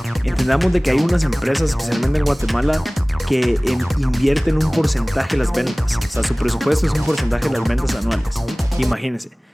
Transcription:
0.04 acid bass A#2, snare, shaker
0.15 sub bass A#1, kick, cross-stick, closed hi-hat, shaker
0.28 acid bass F3, closed hi-hat
0.39 acid bass A#2, snare, closed hi-hat, open hi-hat, shaker
0.51 sub bass A#1, acid bass A#2, shaker
0.61 acid bass A#2, kick, snare, clap, closed hi-hat, shaker
0.75 acid bass A#2, closed hi-hat
0.86 sub bass G#1, acid bass A#2, closed hi-hat, open hi-hat, shaker
0.98 acid bass F3, snare, closed hi-hat, shaker
1.09 acid bass A#2, kick, closed hi-hat, shaker
1.21 acid bass F3, closed hi-hat, shaker
1.33 sub bass A#1, acid bass C#3, cross-stick, closed hi-hat, open hi-hat, shaker
1.45 acid bass A#2, closed hi-hat, shaker
1.56 kick, snare, clap, closed hi-hat, shaker
1.68 sub bass A#1, acid bass A#2, closed hi-hat, shaker
1.79 cross-stick, closed hi-hat, open hi-hat, shaker
1.92 acid bass D#3, snare, shaker
2.03 sub bass F1, acid bass F2, kick, cross-stick, closed hi-hat, shaker
2.15 acid bass F2, closed hi-hat
2.26 acid bass D#2, closed hi-hat, open hi-hat, shaker
2.38 sub bass F1, snare, shaker
2.49 acid bass F2, kick, snare, clap, closed hi-hat, shaker
2.62 acid bass F2, snare, closed hi-hat
2.73 sub bass D#1, acid bass F2, closed hi-hat, open hi-hat, shaker
2.86 acid bass G#3, snare, shaker
2.96 acid bass F2, kick, closed hi-hat, shaker
3.09 acid bass D#2, closed hi-hat
3.19 sub bass F1, acid bass F2, cross-stick, closed hi-hat, open hi-hat, shaker
3.32 closed hi-hat, shaker
3.43 acid bass F2, kick, snare, clap, closed hi-hat, shaker
3.56 sub bass F1, acid bass F2, closed hi-hat, shaker
3.67 acid bass F2, cross-stick, snare, closed hi-hat, open hi-hat, shaker
3.79 acid bass F2, snare, shaker
3.90 sub bass F1, acid bass F2, kick, cross-stick, closed hi-hat, shaker
4.03 acid bass C3, closed hi-hat
4.13 acid bass F2, snare, closed hi-hat, open hi-hat, shaker
4.26 sub bass F1, shaker
4.37 acid bass F2, kick, snare, clap, closed hi-hat, shaker
4.50 acid bass F2, closed hi-hat
4.61 sub bass D#1, acid bass F2, closed hi-hat, open hi-hat, shaker
4.73 acid bass C3, snare, closed hi-hat, shaker
4.84 acid bass F2, kick, closed hi-hat, shaker
4.96 acid bass C3, closed hi-hat, shaker
5.07 sub bass F1, acid bass G2, cross-stick, closed hi-hat, open hi-hat, shaker
5.20 acid bass F2, closed hi-hat, shaker
5.31 acid bass F2, kick, snare, clap, closed hi-hat, shaker
5.43 sub bass F1, acid bass F3, closed hi-hat, shaker
5.54 cross-stick, closed hi-hat, open hi-hat, shaker
5.67 acid bass C3, snare, shaker
5.78 sub bass A#1, acid bass A#2, kick, cross-stick, closed hi-hat, shaker
5.90 acid bass A#2, closed hi-hat
6.01 acid bass G#2, closed hi-hat, open hi-hat, shaker
6.14 sub bass A#1, snare, shaker
6.25 acid bass A#2, kick, snare, clap, closed hi-hat, shaker
6.37 acid bass A#2, snare, closed hi-hat
6.48 sub bass G#1, acid bass A#2, closed hi-hat, open hi-hat, shaker
6.60 acid bass C#4, snare, closed hi-hat, shaker
6.72 acid bass A#2, kick, closed hi-hat, shaker
6.84 acid bass G#2, closed hi-hat
6.94 sub bass A#1, acid bass A#2, cross-stick, snare, closed hi-hat, open hi-hat, shaker
7.01 snare, closed hi-hat
7.08 snare, closed hi-hat, shaker
7.13 snare, closed hi-hat
7.18 acid bass A#2, kick, clap, closed hi-hat, shaker
7.31 sub bass A#1, acid bass A#2, closed hi-hat, shaker
7.42 acid bass A#2, cross-stick, snare, closed hi-hat, open hi-hat, shaker
7.54 acid bass A#2, snare, shaker
7.65 sub bass A#1, kick, cross-stick, closed hi-hat, shaker
7.78 acid bass F3, closed hi-hat, shaker
7.89 acid bass A#2, snare, closed hi-hat, open hi-hat, shaker
8.01 sub bass A#1, closed hi-hat, shaker
8.12 acid bass A#2, kick, snare, clap, closed hi-hat, shaker
8.25 acid bass A#2, closed hi-hat, shaker
8.36 sub bass G#1, acid bass A#2, closed hi-hat, open hi-hat, shaker
8.48 acid bass F3, snare, closed hi-hat, shaker
8.59 acid bass A#2, kick, snare, closed hi-hat, shaker
8.71 acid bass F3, snare, closed hi-hat, shaker
8.82 sub bass A#1, acid bass G#3, kick, cross-stick, snare, closed hi-hat, open hi-hat, shaker

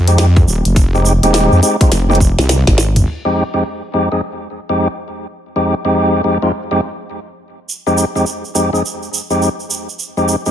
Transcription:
Already playing: wobble bass F2
0.08 tonewheel organ G#3 C4 D#4 G4, closed hi-hat, shaker
0.18 snare, closed hi-hat, shaker
0.36 kick, shaker
0.47 wobble bass D#1, shaker
0.65 wobble bass F1, closed hi-hat, shaker
0.76 kick, closed hi-hat, shaker
0.94 tonewheel organ G#3 C4 D#4 G4, shaker
1.05 shaker
1.23 wobble bass D#1, tonewheel organ G#3 C4 D#4 G4, closed hi-hat, shaker
1.34 snare, closed hi-hat, shaker
1.52 wobble bass F2, shaker
1.63 tonewheel organ G#3 C4 D#4 G4, closed hi-hat, shaker
1.81 tonewheel organ G#3 C4 D#4 F4, kick, closed hi-hat, shaker
1.92 wobble bass F1, snare, closed hi-hat, shaker
2.10 tonewheel organ G#3 C4 D#4 G4, high tom, shaker
2.15 closed hi-hat
2.20 kick, shaker
2.39 wobble bass C2, snare, shaker
2.49 snare, closed hi-hat, shaker
2.67 wobble bass G#1, kick, snare, shaker
2.78 snare, shaker
2.96 closed hi-hat, mid tom, shaker
3.07 crash
3.25 tonewheel organ F2 G#3 C4 D#4 G4
3.54 tonewheel organ F2 G#3 C4 D#4 G4
3.94 tonewheel organ F2 G#3 C4 D#4 G4
4.12 tonewheel organ F2 G#3 C4 D#4 G#4
4.69 tonewheel organ F2 G#3 C4 D#4 G4
5.56 tonewheel organ F2 G#3 C4 D#4 G4
5.85 tonewheel organ F2 G#3 C4 D#4 G4
6.24 tonewheel organ F2 G#3 C4 D#4 G4
6.42 tonewheel organ F2 G#3 C4 D#4 F4
6.71 tonewheel organ F2 G#3 C4 D#4 G4
7.69 shaker
7.87 tonewheel organ F2 G#3 C4 D#4 G4, shaker
7.98 shaker
8.15 tonewheel organ F2 G#3 C4 D#4 G4, shaker
8.26 shaker
8.45 shaker
8.55 tonewheel organ F2 G#3 C4 D#4 G4, shaker
8.73 tonewheel organ F2 G#3 C4 D#4 G#4, shaker
8.85 shaker
9.03 shaker
9.14 shaker
9.30 tonewheel organ F2 G#3 C4 D#4 G4, shaker
9.42 shaker
9.60 shaker
9.70 shaker
9.89 shaker
9.99 shaker
10.17 tonewheel organ F2 G#3 C4 D#4 G4, shaker
10.28 shaker
10.46 tonewheel organ F2 G#3 C4 D#4 G4, shaker

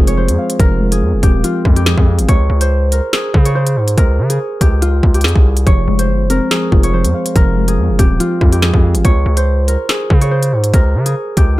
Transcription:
Already playing: 808-style bass F1, synth keys F3 G#3 C4 F4, harp F4 G#4 A#4 C5
0.07 harp C#5, closed hi-hat
0.17 synth keys F3, harp C5
0.28 808-style bass F2, closed hi-hat
0.38 synth keys F5
0.50 closed hi-hat
0.59 808-style bass F1, synth keys F3, harp A#4, kick, closed hi-hat
0.81 synth keys G#3
0.92 harp G#4, closed hi-hat
1.02 808-style bass F2
1.13 808-style bass F1
1.23 808-style bass D#1, synth keys C4, harp G4, kick, closed hi-hat
1.44 synth keys F3, harp F4, closed hi-hat
1.65 808-style bass F2, synth keys F4, kick
1.76 harp G4, closed hi-hat
1.86 synth keys F3, harp G#4, snare, closed hi-hat
1.98 808-style bass F2, kick
2.07 synth keys F5
2.19 808-style bass G#1, closed hi-hat
2.29 808-style bass C#2, harp C#5, kick, closed hi-hat
2.50 808-style bass C#2
2.61 harp C5, closed hi-hat
2.92 harp A#4, closed hi-hat
3.13 harp G#4, snare, closed hi-hat
3.34 808-style bass C#3, kick
3.45 harp C#5, closed hi-hat
3.55 harp C5
3.67 closed hi-hat
3.76 808-style bass G#2
3.88 closed hi-hat
3.98 808-style bass C#2, harp A#4, kick, closed hi-hat
4.19 808-style bass C#3
4.30 harp G#4, closed hi-hat
4.61 808-style bass C#2, harp G4, kick, closed hi-hat
4.82 harp F4, closed hi-hat
5.03 808-style bass C#2, kick
5.14 harp G4, closed hi-hat
5.21 808-style bass F2, harp G#4, snare, closed hi-hat
5.28 closed hi-hat
5.36 808-style bass C2, kick
5.57 closed hi-hat
5.67 808-style bass F1, synth keys F3, harp C#5, kick, closed hi-hat
5.88 808-style bass F1, synth keys G#3
5.99 harp C5, closed hi-hat
6.09 808-style bass G1
6.25 808-style bass F1
6.30 synth keys C4, harp A#4, closed hi-hat
6.51 synth keys F3, harp G#4, snare, closed hi-hat
6.72 808-style bass F1, synth keys F4, kick
6.83 harp C#5, closed hi-hat
6.93 synth keys F3, harp C5
7.05 808-style bass F2, closed hi-hat
7.14 synth keys F5
7.26 closed hi-hat
7.36 808-style bass F1, synth keys F3, harp A#4, kick, closed hi-hat
7.57 synth keys G#3
7.68 harp G#4, closed hi-hat
7.78 808-style bass F2
7.89 808-style bass F1
7.99 808-style bass D#1, synth keys C4, harp G4, kick, closed hi-hat
8.20 synth keys F3, harp F4, closed hi-hat
8.41 808-style bass F2, synth keys F4, kick
8.52 harp G4, closed hi-hat
8.62 synth keys F3, harp G#4, snare, closed hi-hat
8.74 808-style bass F2, kick
8.83 synth keys F5
8.95 808-style bass G#1, closed hi-hat
9.05 808-style bass C#2, harp C#5, kick, closed hi-hat
9.26 808-style bass C#2
9.37 harp C5, closed hi-hat
9.68 harp A#4, closed hi-hat
9.89 harp G#4, snare, closed hi-hat
10.10 808-style bass C#3, kick
10.21 harp C#5, closed hi-hat
10.31 harp C5
10.43 closed hi-hat
10.53 808-style bass G#2
10.64 closed hi-hat
10.74 808-style bass C#2, harp A#4, kick, closed hi-hat
10.95 808-style bass C#3
11.06 harp G#4, closed hi-hat
11.37 808-style bass C#2, harp G4, kick, closed hi-hat

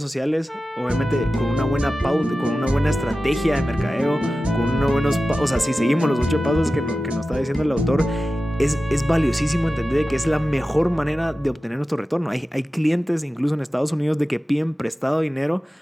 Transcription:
0.49 trumpet A4
0.89 upright bass A1, nylon-string guitar C3 E3 B3 C4 E4, grand piano E3 E4 E5, trumpet B4, high conga, maracas
1.11 nylon-string guitar E3 C4 E4, high conga, maracas
1.23 upright bass A1
1.34 grand piano A3 A4 B4, trumpet C5, high conga, claves, maracas
1.56 grand piano D3 D4 D5, high conga, maracas
1.78 upright bass D2, trumpet D5, muted nylon-string guitar stroke, high conga, maracas
2.00 upright bass D3, grand piano F3 F4 A4, high conga, claves, maracas
2.22 nylon-string guitar D3 A3 D4 F4, trumpet D5, high conga, maracas
2.44 grand piano D3 D4 D5, nylon-string guitar A3 D4 F4, high conga, maracas
2.66 upright bass G1, nylon-string guitar G3 B3 E4, trumpet B4, high conga, claves, maracas
2.88 grand piano G3 G4 B4, nylon-string guitar B3 E4, high conga, maracas
3.00 upright bass G1
3.11 trumpet G4, high conga, maracas
3.33 grand piano G3 G4 C5, trumpet G4, high conga, claves, maracas
3.55 upright bass C2, grand piano E3 E4 E5, muted nylon-string guitar stroke, high conga, maracas
3.77 upright bass C3, grand piano G3 G4 C5, high conga, maracas
3.99 nylon-string guitar E3 G3 C4 E4, trumpet A4, high conga, claves, maracas
4.21 grand piano E3 E4 E5, nylon-string guitar E3 G3 C4 E4, high conga, maracas
4.44 upright bass A1, nylon-string guitar E3 A3 C#4 E4, grand piano E3 E4 E5, trumpet B4, high conga, maracas
4.66 nylon-string guitar A3 C#4 E4, high conga, maracas
4.77 upright bass A1
4.88 grand piano A3 A4 C#5, trumpet C#5, high conga, claves, maracas
5.11 grand piano E3 E4 E5, high conga, maracas
5.33 upright bass D2, trumpet D5, muted nylon-string guitar stroke, high conga, maracas
5.55 upright bass D3, grand piano A3 A4 D5, trumpet C5, high conga, claves, maracas
5.76 nylon-string guitar F3 A3 D4 E4, high conga, maracas
5.99 grand piano E3 E4 E5, nylon-string guitar F3 A3 D4 E4, trumpet B4, maracas
6.21 upright bass E2, nylon-string guitar B2 E3 G#3 B3 E4, high conga, claves, maracas
6.44 nylon-string guitar E3 G#3 B3 E4, grand piano G#3 G#4 B4, high conga, maracas
6.55 upright bass E2
6.66 high conga, maracas
6.88 grand piano G#3 G#4 B4, high conga, claves, maracas
7.10 grand piano E3 E4 E5, muted nylon-string guitar stroke, high conga, maracas
7.32 upright bass E2, grand piano G#3 G#4 B4, high conga, maracas
7.54 upright bass D2, nylon-string guitar E3 G#3 B3 E4, high conga, claves, maracas
7.76 upright bass B1, grand piano E3 E4 E5, nylon-string guitar E3 G#3 B3 E4, low conga, maracas
7.99 upright bass A1, nylon-string guitar A2 E3 A3 C#4 E4, grand piano A3 E4 A4 C#5 E5 A5, trumpet C#5, low conga, claves, maracas

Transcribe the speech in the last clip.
sociales, obviamente con una buena pauta, con una buena estrategia de mercadeo, con unos buenos, o sea, si seguimos los ocho pasos que, que nos está diciendo el autor, es, es valiosísimo entender que es la mejor manera de obtener nuestro retorno. Hay, hay clientes, incluso en Estados Unidos, de que piden prestado dinero